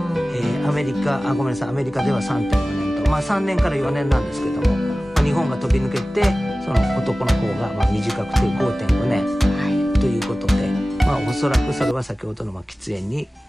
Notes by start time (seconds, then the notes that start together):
Already playing: E3 G3 C4 G4 B4
0.14 G3 C4 G4 B4
0.42 G2 D3 G3 B3 D4 G4
0.68 G3 B3 D4 G4
0.94 G3 B3 D4 G4
1.21 G3 B3 D4 G4
1.99 G3 B3 D4 G5
2.03 G4
2.27 G3 B3 D4 G4
2.52 D3 A3 D4 D5, kick, crash
2.57 F#4
2.80 A3 D4 F#4
3.05 D3 A3 D4 F#4 D5, kick
3.33 A3 D4 F#4
3.58 D3 A3 D5, kick
3.62 D4 F#4
3.84 B4
4.11 D3 A3 D4 F#4 C5, kick
4.38 A3 D4 F#4
4.62 E2 B2 E3 G3 B3 E4 B4, kick
4.90 E3 G3 B3 E4
5.17 E2 B2 E3 G3 B3 E4, kick, clap
5.42 E3 G3 B3 E4
5.69 E3 G3 B3 E4, kick
5.97 clap
6.22 E2 B2 E3 G3 B3 E4 G5, kick, clap
6.49 E3 G3 B3 E4
6.74 C3 E3 G3 C4 E4 E5, kick
6.83 F#5
6.90 E5
7.03 G3 C4 E4
7.27 C3 E3 G3 C4 E5, kick, clap
7.31 E4
7.55 G3 C4 E4
7.80 E3 G3 C4 G5, kick
7.85 E4
8.10 clap
8.34 C3 E3 G3 C4 E4 G5, kick, clap
8.60 C4 E4 D5
8.65 G3
8.89 G2 D3 G3 B3 D4 G4, kick
9.15 G3 B3 D4 G4
9.41 G2 D3 G3 B3 D4 G4, kick, clap
9.69 G3 B3 D4 G4
9.94 G3 B3 D4 G4, kick
10.22 clap
10.49 G2 D3 G3 B3 D4 G4, kick, clap
10.74 G3 B3 D4 G4
11.00 D3 A3 D4 F#4 F#5, kick, crash
11.28 A3 D4 F#4, tambourine
11.54 D3 A3 D4 F#4, kick, clap
11.80 D4 F#4 E5, tambourine
11.86 A3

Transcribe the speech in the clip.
えー、アメリカあごめんなさい。アメリカでは3.4年と。まあ3年から4年なんですけども、まあ、日本が飛び抜けてその男の方がまあ短くて5.5年、はい、ということで、まあ、おそらくそれは先ほどのまあ喫煙に